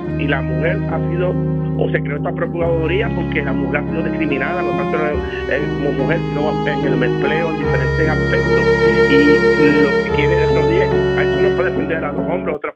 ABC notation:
X:1
M:3/4
L:1/8
Q:1/4=72
K:Db
V:1 name="Cello"
E2 C2 z2 | D3 E F2 | G2 A2 G A | B6 |
=A2 G3 z |]
V:2 name="Grand piano" clef=bass
E,, [E,G,C] [E,G,C] [E,G,C] [E,G,C] [E,G,C] | D,, [F,A,D] [F,A,D] [F,A,D] [F,A,D] [F,A,D] | C,, [E,A,E] [E,A,E] [E,A,E] [E,A,E] [E,A,E] | D,, [F,A,D] [F,A,D] [F,A,D] [F,A,D] [F,A,D] |
D,, [G,=A,D] [G,A,D] [G,A,D] [G,A,D] [G,A,D] |]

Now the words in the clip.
y la mujer ha sido o se creó esta procuraduría porque la mujer ha sido discriminada, no tanto eh, como mujer, sino en el empleo, en diferentes aspectos. Y lo que quiere Rodríguez, eso no es para defender a los hombres, a otras